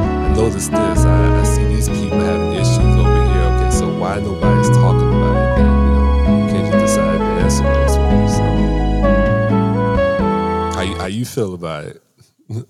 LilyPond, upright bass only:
\new Staff \with { instrumentName = "Upright bass" } { \clef bass \time 4/4 \key b \phrygian \tempo 4 = 130 d,8 d,4. b,,2 | \key e \major e,4. b,,8 b,,2 | e,4. b,,8 b,,2 | cis,4. gis,,8 gis,,2 |
cis,4. gis,,8 gis,,2 | a,,4. e,8 e,2 | }